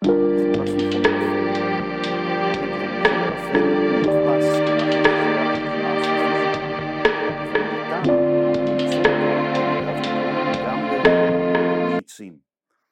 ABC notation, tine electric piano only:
X:1
M:4/4
L:1/8
Q:1/4=60
K:Gm
V:1 name="Tine electric piano"
[G,DFB]6- [G,DFB] [G,DFA] | [E,EGd]8 | [D,CFd]6 [F,CAe]2 |]